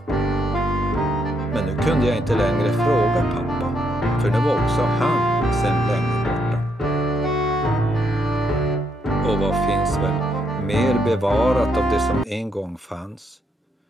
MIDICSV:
0, 0, Header, 1, 4, 480
1, 0, Start_track
1, 0, Key_signature, -2, "minor"
1, 0, Tempo, 560748
1, 79, Time_signature, 4, 2, 24, 8
1, 10473, End_track
2, 0, Start_track
2, 0, Title_t, "Bandoneon"
2, 0, Program_c, 0, 23
2, 93, Note_on_c, 0, 62, 87
2, 458, Note_on_c, 0, 65, 89
2, 459, Note_off_c, 0, 62, 0
2, 786, Note_off_c, 0, 65, 0
2, 823, Note_on_c, 0, 63, 84
2, 1038, Note_off_c, 0, 63, 0
2, 1063, Note_on_c, 0, 62, 88
2, 1112, Note_off_c, 0, 62, 0
2, 1176, Note_on_c, 0, 60, 77
2, 1228, Note_off_c, 0, 60, 0
2, 1298, Note_on_c, 0, 62, 80
2, 1404, Note_off_c, 0, 62, 0
2, 1542, Note_on_c, 0, 62, 82
2, 1870, Note_off_c, 0, 62, 0
2, 1957, Note_on_c, 0, 63, 68
2, 2012, Note_off_c, 0, 63, 0
2, 2021, Note_on_c, 0, 62, 95
2, 2349, Note_off_c, 0, 62, 0
2, 2382, Note_on_c, 0, 65, 111
2, 2740, Note_on_c, 0, 63, 89
2, 2744, Note_off_c, 0, 65, 0
2, 2844, Note_off_c, 0, 63, 0
2, 2976, Note_on_c, 0, 62, 93
2, 3082, Note_off_c, 0, 62, 0
2, 3091, Note_on_c, 0, 60, 77
2, 3143, Note_off_c, 0, 60, 0
2, 3205, Note_on_c, 0, 62, 85
2, 3426, Note_off_c, 0, 62, 0
2, 3452, Note_on_c, 0, 60, 87
2, 3557, Note_off_c, 0, 60, 0
2, 3694, Note_on_c, 0, 62, 102
2, 4252, Note_off_c, 0, 62, 0
2, 4289, Note_on_c, 0, 65, 120
2, 4618, Note_off_c, 0, 65, 0
2, 4645, Note_on_c, 0, 67, 108
2, 5322, Note_off_c, 0, 67, 0
2, 5840, Note_on_c, 0, 62, 87
2, 6197, Note_on_c, 0, 66, 117
2, 6205, Note_off_c, 0, 62, 0
2, 6548, Note_on_c, 0, 63, 86
2, 6564, Note_off_c, 0, 66, 0
2, 6657, Note_off_c, 0, 63, 0
2, 6796, Note_on_c, 0, 62, 84
2, 7482, Note_off_c, 0, 62, 0
2, 7772, Note_on_c, 0, 62, 78
2, 8100, Note_off_c, 0, 62, 0
2, 8136, Note_on_c, 0, 65, 99
2, 8461, Note_off_c, 0, 65, 0
2, 8489, Note_on_c, 0, 63, 81
2, 8706, Note_off_c, 0, 63, 0
2, 8727, Note_on_c, 0, 62, 82
2, 8833, Note_off_c, 0, 62, 0
2, 8841, Note_on_c, 0, 60, 69
2, 8894, Note_off_c, 0, 60, 0
2, 8961, Note_on_c, 0, 62, 74
2, 9068, Note_off_c, 0, 62, 0
2, 9199, Note_on_c, 0, 62, 86
2, 9532, Note_off_c, 0, 62, 0
2, 9681, Note_on_c, 0, 63, 92
2, 10013, Note_off_c, 0, 63, 0
2, 10035, Note_on_c, 0, 65, 114
2, 10369, Note_off_c, 0, 65, 0
2, 10406, Note_on_c, 0, 63, 89
2, 10473, Note_off_c, 0, 63, 0
2, 10473, End_track
3, 0, Start_track
3, 0, Title_t, "Grand piano"
3, 0, Program_c, 1, 0
3, 65, Note_on_c, 1, 50, 70
3, 75, Note_on_c, 1, 55, 58
3, 81, Note_on_c, 1, 43, 74
3, 82, Note_on_c, 1, 31, 86
3, 87, Note_on_c, 1, 58, 62
3, 99, Note_on_c, 1, 67, 77
3, 760, Note_off_c, 1, 50, 0
3, 764, Note_off_c, 1, 55, 0
3, 767, Note_off_c, 1, 43, 0
3, 768, Note_off_c, 1, 31, 0
3, 770, Note_off_c, 1, 58, 0
3, 777, Note_off_c, 1, 67, 0
3, 788, Note_on_c, 1, 50, 80
3, 805, Note_on_c, 1, 55, 61
3, 809, Note_on_c, 1, 38, 85
3, 811, Note_on_c, 1, 58, 63
3, 824, Note_on_c, 1, 67, 84
3, 1490, Note_off_c, 1, 50, 0
3, 1490, Note_off_c, 1, 55, 0
3, 1492, Note_off_c, 1, 38, 0
3, 1493, Note_off_c, 1, 58, 0
3, 1500, Note_off_c, 1, 67, 0
3, 1524, Note_on_c, 1, 31, 90
3, 1525, Note_on_c, 1, 43, 91
3, 1525, Note_on_c, 1, 50, 75
3, 1527, Note_on_c, 1, 55, 69
3, 1529, Note_on_c, 1, 67, 78
3, 1530, Note_on_c, 1, 58, 63
3, 1727, Note_off_c, 1, 31, 0
3, 1727, Note_off_c, 1, 50, 0
3, 1728, Note_off_c, 1, 43, 0
3, 1729, Note_off_c, 1, 55, 0
3, 1730, Note_off_c, 1, 58, 0
3, 1730, Note_off_c, 1, 67, 0
3, 1828, Note_on_c, 1, 31, 50
3, 1887, Note_off_c, 1, 31, 0
3, 1894, Note_on_c, 1, 32, 62
3, 1948, Note_on_c, 1, 33, 73
3, 1951, Note_off_c, 1, 32, 0
3, 1988, Note_on_c, 1, 50, 72
3, 1999, Note_on_c, 1, 53, 64
3, 2005, Note_on_c, 1, 34, 86
3, 2006, Note_on_c, 1, 46, 80
3, 2007, Note_off_c, 1, 33, 0
3, 2012, Note_on_c, 1, 58, 61
3, 2021, Note_on_c, 1, 65, 79
3, 2680, Note_off_c, 1, 50, 0
3, 2686, Note_off_c, 1, 53, 0
3, 2689, Note_off_c, 1, 34, 0
3, 2690, Note_off_c, 1, 46, 0
3, 2693, Note_off_c, 1, 58, 0
3, 2697, Note_off_c, 1, 65, 0
3, 2706, Note_on_c, 1, 50, 74
3, 2720, Note_on_c, 1, 53, 59
3, 2723, Note_on_c, 1, 41, 76
3, 2725, Note_on_c, 1, 29, 83
3, 2732, Note_on_c, 1, 58, 67
3, 2742, Note_on_c, 1, 65, 78
3, 3397, Note_off_c, 1, 50, 0
3, 3404, Note_off_c, 1, 53, 0
3, 3405, Note_off_c, 1, 41, 0
3, 3406, Note_off_c, 1, 29, 0
3, 3410, Note_off_c, 1, 58, 0
3, 3415, Note_off_c, 1, 65, 0
3, 3438, Note_on_c, 1, 34, 89
3, 3440, Note_on_c, 1, 50, 80
3, 3441, Note_on_c, 1, 53, 69
3, 3442, Note_on_c, 1, 46, 94
3, 3442, Note_on_c, 1, 58, 74
3, 3442, Note_on_c, 1, 65, 88
3, 3640, Note_off_c, 1, 34, 0
3, 3641, Note_off_c, 1, 50, 0
3, 3642, Note_off_c, 1, 46, 0
3, 3642, Note_off_c, 1, 53, 0
3, 3642, Note_off_c, 1, 65, 0
3, 3643, Note_off_c, 1, 58, 0
3, 3895, Note_on_c, 1, 50, 73
3, 3910, Note_on_c, 1, 55, 72
3, 3912, Note_on_c, 1, 46, 90
3, 3914, Note_on_c, 1, 34, 80
3, 3916, Note_on_c, 1, 58, 67
3, 3929, Note_on_c, 1, 67, 82
3, 4589, Note_off_c, 1, 50, 0
3, 4597, Note_off_c, 1, 46, 0
3, 4597, Note_off_c, 1, 55, 0
3, 4599, Note_off_c, 1, 34, 0
3, 4599, Note_off_c, 1, 58, 0
3, 4606, Note_off_c, 1, 67, 0
3, 4616, Note_on_c, 1, 50, 71
3, 4629, Note_on_c, 1, 55, 72
3, 4634, Note_on_c, 1, 34, 84
3, 4635, Note_on_c, 1, 46, 87
3, 4637, Note_on_c, 1, 58, 74
3, 4652, Note_on_c, 1, 67, 79
3, 5307, Note_off_c, 1, 50, 0
3, 5313, Note_off_c, 1, 55, 0
3, 5316, Note_off_c, 1, 34, 0
3, 5316, Note_off_c, 1, 46, 0
3, 5317, Note_off_c, 1, 58, 0
3, 5324, Note_off_c, 1, 67, 0
3, 5346, Note_on_c, 1, 50, 73
3, 5346, Note_on_c, 1, 55, 71
3, 5347, Note_on_c, 1, 34, 88
3, 5347, Note_on_c, 1, 46, 99
3, 5348, Note_on_c, 1, 58, 69
3, 5350, Note_on_c, 1, 67, 87
3, 5550, Note_off_c, 1, 50, 0
3, 5550, Note_off_c, 1, 55, 0
3, 5551, Note_off_c, 1, 34, 0
3, 5551, Note_off_c, 1, 46, 0
3, 5551, Note_off_c, 1, 58, 0
3, 5552, Note_off_c, 1, 67, 0
3, 5817, Note_on_c, 1, 50, 87
3, 5826, Note_on_c, 1, 54, 68
3, 5832, Note_on_c, 1, 38, 88
3, 5838, Note_on_c, 1, 57, 71
3, 5849, Note_on_c, 1, 66, 88
3, 6511, Note_off_c, 1, 54, 0
3, 6513, Note_off_c, 1, 50, 0
3, 6514, Note_off_c, 1, 38, 0
3, 6517, Note_off_c, 1, 57, 0
3, 6523, Note_off_c, 1, 66, 0
3, 6527, Note_on_c, 1, 50, 77
3, 6540, Note_on_c, 1, 54, 69
3, 6543, Note_on_c, 1, 33, 89
3, 6546, Note_on_c, 1, 45, 89
3, 6554, Note_on_c, 1, 57, 67
3, 6564, Note_on_c, 1, 66, 72
3, 7225, Note_off_c, 1, 50, 0
3, 7231, Note_off_c, 1, 54, 0
3, 7233, Note_off_c, 1, 33, 0
3, 7234, Note_off_c, 1, 45, 0
3, 7239, Note_off_c, 1, 57, 0
3, 7243, Note_off_c, 1, 66, 0
3, 7266, Note_on_c, 1, 54, 68
3, 7267, Note_on_c, 1, 50, 90
3, 7269, Note_on_c, 1, 38, 84
3, 7272, Note_on_c, 1, 57, 64
3, 7273, Note_on_c, 1, 66, 80
3, 7472, Note_off_c, 1, 54, 0
3, 7473, Note_off_c, 1, 38, 0
3, 7473, Note_off_c, 1, 50, 0
3, 7475, Note_off_c, 1, 57, 0
3, 7475, Note_off_c, 1, 66, 0
3, 7739, Note_on_c, 1, 50, 74
3, 7748, Note_on_c, 1, 55, 59
3, 7757, Note_on_c, 1, 31, 89
3, 7760, Note_on_c, 1, 43, 73
3, 7760, Note_on_c, 1, 58, 67
3, 7773, Note_on_c, 1, 67, 76
3, 8432, Note_off_c, 1, 50, 0
3, 8436, Note_off_c, 1, 55, 0
3, 8441, Note_off_c, 1, 31, 0
3, 8442, Note_off_c, 1, 43, 0
3, 8442, Note_off_c, 1, 58, 0
3, 8449, Note_off_c, 1, 67, 0
3, 8459, Note_on_c, 1, 50, 67
3, 8472, Note_off_c, 1, 50, 0
3, 8472, Note_on_c, 1, 55, 65
3, 8476, Note_on_c, 1, 38, 78
3, 8479, Note_on_c, 1, 50, 77
3, 8481, Note_on_c, 1, 58, 69
3, 8493, Note_on_c, 1, 67, 75
3, 9158, Note_off_c, 1, 55, 0
3, 9160, Note_off_c, 1, 38, 0
3, 9161, Note_off_c, 1, 50, 0
3, 9163, Note_off_c, 1, 58, 0
3, 9169, Note_off_c, 1, 67, 0
3, 9187, Note_on_c, 1, 43, 86
3, 9188, Note_on_c, 1, 50, 69
3, 9189, Note_on_c, 1, 55, 73
3, 9189, Note_on_c, 1, 58, 67
3, 9192, Note_on_c, 1, 31, 83
3, 9194, Note_on_c, 1, 67, 85
3, 9393, Note_off_c, 1, 43, 0
3, 9393, Note_off_c, 1, 50, 0
3, 9394, Note_off_c, 1, 55, 0
3, 9394, Note_off_c, 1, 58, 0
3, 9395, Note_off_c, 1, 31, 0
3, 9396, Note_off_c, 1, 67, 0
3, 9650, Note_on_c, 1, 51, 80
3, 9661, Note_on_c, 1, 55, 67
3, 9664, Note_on_c, 1, 36, 83
3, 9669, Note_on_c, 1, 48, 81
3, 9672, Note_on_c, 1, 60, 73
3, 9682, Note_on_c, 1, 67, 79
3, 10346, Note_off_c, 1, 51, 0
3, 10351, Note_off_c, 1, 55, 0
3, 10353, Note_off_c, 1, 36, 0
3, 10356, Note_off_c, 1, 48, 0
3, 10357, Note_off_c, 1, 60, 0
3, 10362, Note_off_c, 1, 67, 0
3, 10370, Note_on_c, 1, 51, 75
3, 10378, Note_on_c, 1, 55, 73
3, 10385, Note_on_c, 1, 43, 82
3, 10388, Note_on_c, 1, 31, 88
3, 10392, Note_on_c, 1, 60, 60
3, 10402, Note_on_c, 1, 67, 86
3, 10473, Note_off_c, 1, 31, 0
3, 10473, Note_off_c, 1, 43, 0
3, 10473, Note_off_c, 1, 51, 0
3, 10473, Note_off_c, 1, 55, 0
3, 10473, Note_off_c, 1, 60, 0
3, 10473, Note_off_c, 1, 67, 0
3, 10473, End_track
4, 0, Start_track
4, 0, Title_t, "Upright bass"
4, 0, Program_c, 2, 32
4, 80, Note_on_c, 2, 31, 89
4, 767, Note_off_c, 2, 31, 0
4, 799, Note_on_c, 2, 38, 95
4, 1487, Note_off_c, 2, 38, 0
4, 1526, Note_on_c, 2, 31, 95
4, 1728, Note_off_c, 2, 31, 0
4, 1829, Note_on_c, 2, 31, 48
4, 1884, Note_off_c, 2, 31, 0
4, 1889, Note_on_c, 2, 32, 68
4, 1940, Note_off_c, 2, 32, 0
4, 1945, Note_on_c, 2, 33, 77
4, 2000, Note_off_c, 2, 33, 0
4, 2005, Note_on_c, 2, 34, 94
4, 2689, Note_off_c, 2, 34, 0
4, 2722, Note_on_c, 2, 29, 95
4, 3405, Note_off_c, 2, 29, 0
4, 3444, Note_on_c, 2, 34, 90
4, 3644, Note_off_c, 2, 34, 0
4, 3919, Note_on_c, 2, 34, 93
4, 4601, Note_off_c, 2, 34, 0
4, 4633, Note_on_c, 2, 34, 96
4, 5315, Note_off_c, 2, 34, 0
4, 5348, Note_on_c, 2, 34, 91
4, 5551, Note_off_c, 2, 34, 0
4, 5828, Note_on_c, 2, 38, 95
4, 6512, Note_off_c, 2, 38, 0
4, 6547, Note_on_c, 2, 33, 94
4, 7235, Note_off_c, 2, 33, 0
4, 7273, Note_on_c, 2, 38, 90
4, 7475, Note_off_c, 2, 38, 0
4, 7752, Note_on_c, 2, 31, 90
4, 8439, Note_off_c, 2, 31, 0
4, 8471, Note_on_c, 2, 38, 87
4, 9157, Note_off_c, 2, 38, 0
4, 9188, Note_on_c, 2, 31, 104
4, 9393, Note_off_c, 2, 31, 0
4, 9675, Note_on_c, 2, 36, 95
4, 10358, Note_off_c, 2, 36, 0
4, 10394, Note_on_c, 2, 31, 96
4, 10473, Note_off_c, 2, 31, 0
4, 10473, End_track
0, 0, End_of_file